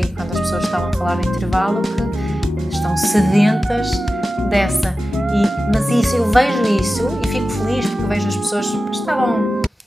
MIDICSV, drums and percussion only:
0, 0, Header, 1, 2, 480
1, 0, Start_track
1, 0, Key_signature, -4, "minor"
1, 0, Tempo, 600601
1, 22, Time_signature, 4, 2, 24, 8
1, 7730, End_track
2, 0, Start_track
2, 0, Title_t, "Drums"
2, 23, Note_on_c, 9, 36, 103
2, 24, Note_on_c, 9, 42, 86
2, 103, Note_off_c, 9, 36, 0
2, 104, Note_off_c, 9, 42, 0
2, 145, Note_on_c, 9, 42, 44
2, 147, Note_on_c, 9, 38, 33
2, 225, Note_off_c, 9, 42, 0
2, 227, Note_off_c, 9, 38, 0
2, 260, Note_on_c, 9, 42, 63
2, 339, Note_off_c, 9, 42, 0
2, 386, Note_on_c, 9, 42, 41
2, 466, Note_off_c, 9, 42, 0
2, 510, Note_on_c, 9, 38, 97
2, 590, Note_off_c, 9, 38, 0
2, 626, Note_on_c, 9, 42, 48
2, 705, Note_off_c, 9, 42, 0
2, 744, Note_on_c, 9, 36, 88
2, 750, Note_on_c, 9, 42, 69
2, 824, Note_off_c, 9, 36, 0
2, 830, Note_off_c, 9, 42, 0
2, 867, Note_on_c, 9, 42, 48
2, 871, Note_on_c, 9, 38, 32
2, 947, Note_off_c, 9, 42, 0
2, 951, Note_off_c, 9, 38, 0
2, 982, Note_on_c, 9, 42, 70
2, 984, Note_on_c, 9, 36, 78
2, 1062, Note_off_c, 9, 42, 0
2, 1064, Note_off_c, 9, 36, 0
2, 1102, Note_on_c, 9, 42, 41
2, 1182, Note_off_c, 9, 42, 0
2, 1221, Note_on_c, 9, 36, 83
2, 1222, Note_on_c, 9, 42, 77
2, 1301, Note_off_c, 9, 36, 0
2, 1302, Note_off_c, 9, 42, 0
2, 1343, Note_on_c, 9, 42, 46
2, 1423, Note_off_c, 9, 42, 0
2, 1470, Note_on_c, 9, 38, 99
2, 1550, Note_off_c, 9, 38, 0
2, 1584, Note_on_c, 9, 36, 87
2, 1585, Note_on_c, 9, 42, 40
2, 1663, Note_off_c, 9, 36, 0
2, 1665, Note_off_c, 9, 42, 0
2, 1705, Note_on_c, 9, 42, 73
2, 1785, Note_off_c, 9, 42, 0
2, 1823, Note_on_c, 9, 42, 43
2, 1902, Note_off_c, 9, 42, 0
2, 1943, Note_on_c, 9, 36, 100
2, 1944, Note_on_c, 9, 42, 86
2, 2023, Note_off_c, 9, 36, 0
2, 2023, Note_off_c, 9, 42, 0
2, 2071, Note_on_c, 9, 42, 46
2, 2073, Note_on_c, 9, 38, 33
2, 2151, Note_off_c, 9, 42, 0
2, 2153, Note_off_c, 9, 38, 0
2, 2183, Note_on_c, 9, 42, 66
2, 2263, Note_off_c, 9, 42, 0
2, 2304, Note_on_c, 9, 42, 43
2, 2384, Note_off_c, 9, 42, 0
2, 2425, Note_on_c, 9, 38, 100
2, 2505, Note_off_c, 9, 38, 0
2, 2544, Note_on_c, 9, 42, 47
2, 2624, Note_off_c, 9, 42, 0
2, 2667, Note_on_c, 9, 42, 68
2, 2747, Note_off_c, 9, 42, 0
2, 2782, Note_on_c, 9, 42, 50
2, 2862, Note_off_c, 9, 42, 0
2, 2900, Note_on_c, 9, 42, 65
2, 2902, Note_on_c, 9, 36, 82
2, 2980, Note_off_c, 9, 42, 0
2, 2982, Note_off_c, 9, 36, 0
2, 3020, Note_on_c, 9, 42, 41
2, 3100, Note_off_c, 9, 42, 0
2, 3137, Note_on_c, 9, 42, 76
2, 3139, Note_on_c, 9, 36, 85
2, 3217, Note_off_c, 9, 42, 0
2, 3219, Note_off_c, 9, 36, 0
2, 3258, Note_on_c, 9, 42, 49
2, 3259, Note_on_c, 9, 36, 89
2, 3338, Note_off_c, 9, 42, 0
2, 3339, Note_off_c, 9, 36, 0
2, 3383, Note_on_c, 9, 38, 98
2, 3463, Note_off_c, 9, 38, 0
2, 3506, Note_on_c, 9, 42, 38
2, 3586, Note_off_c, 9, 42, 0
2, 3627, Note_on_c, 9, 42, 76
2, 3707, Note_off_c, 9, 42, 0
2, 3745, Note_on_c, 9, 42, 43
2, 3825, Note_off_c, 9, 42, 0
2, 3862, Note_on_c, 9, 36, 108
2, 3865, Note_on_c, 9, 42, 81
2, 3941, Note_off_c, 9, 36, 0
2, 3945, Note_off_c, 9, 42, 0
2, 3989, Note_on_c, 9, 42, 46
2, 3991, Note_on_c, 9, 38, 32
2, 4069, Note_off_c, 9, 42, 0
2, 4071, Note_off_c, 9, 38, 0
2, 4101, Note_on_c, 9, 42, 68
2, 4181, Note_off_c, 9, 42, 0
2, 4224, Note_on_c, 9, 42, 43
2, 4304, Note_off_c, 9, 42, 0
2, 4347, Note_on_c, 9, 38, 106
2, 4427, Note_off_c, 9, 38, 0
2, 4470, Note_on_c, 9, 42, 47
2, 4550, Note_off_c, 9, 42, 0
2, 4584, Note_on_c, 9, 36, 93
2, 4594, Note_on_c, 9, 42, 68
2, 4663, Note_off_c, 9, 36, 0
2, 4674, Note_off_c, 9, 42, 0
2, 4709, Note_on_c, 9, 42, 45
2, 4789, Note_off_c, 9, 42, 0
2, 4824, Note_on_c, 9, 36, 85
2, 4825, Note_on_c, 9, 42, 66
2, 4904, Note_off_c, 9, 36, 0
2, 4905, Note_off_c, 9, 42, 0
2, 4946, Note_on_c, 9, 42, 40
2, 5026, Note_off_c, 9, 42, 0
2, 5061, Note_on_c, 9, 36, 84
2, 5063, Note_on_c, 9, 42, 74
2, 5141, Note_off_c, 9, 36, 0
2, 5143, Note_off_c, 9, 42, 0
2, 5185, Note_on_c, 9, 42, 47
2, 5265, Note_off_c, 9, 42, 0
2, 5305, Note_on_c, 9, 38, 91
2, 5385, Note_off_c, 9, 38, 0
2, 5424, Note_on_c, 9, 36, 88
2, 5426, Note_on_c, 9, 42, 39
2, 5504, Note_off_c, 9, 36, 0
2, 5506, Note_off_c, 9, 42, 0
2, 5549, Note_on_c, 9, 42, 69
2, 5629, Note_off_c, 9, 42, 0
2, 5666, Note_on_c, 9, 42, 43
2, 5674, Note_on_c, 9, 38, 31
2, 5746, Note_off_c, 9, 42, 0
2, 5754, Note_off_c, 9, 38, 0
2, 5784, Note_on_c, 9, 36, 105
2, 5788, Note_on_c, 9, 42, 89
2, 5864, Note_off_c, 9, 36, 0
2, 5868, Note_off_c, 9, 42, 0
2, 5910, Note_on_c, 9, 42, 48
2, 5990, Note_off_c, 9, 42, 0
2, 6026, Note_on_c, 9, 42, 66
2, 6106, Note_off_c, 9, 42, 0
2, 6147, Note_on_c, 9, 42, 42
2, 6227, Note_off_c, 9, 42, 0
2, 6273, Note_on_c, 9, 38, 105
2, 6353, Note_off_c, 9, 38, 0
2, 6389, Note_on_c, 9, 42, 45
2, 6469, Note_off_c, 9, 42, 0
2, 6512, Note_on_c, 9, 42, 69
2, 6592, Note_off_c, 9, 42, 0
2, 6630, Note_on_c, 9, 42, 47
2, 6635, Note_on_c, 9, 38, 31
2, 6710, Note_off_c, 9, 42, 0
2, 6715, Note_off_c, 9, 38, 0
2, 7705, Note_on_c, 9, 36, 106
2, 7705, Note_on_c, 9, 49, 88
2, 7730, Note_off_c, 9, 36, 0
2, 7730, Note_off_c, 9, 49, 0
2, 7730, End_track
0, 0, End_of_file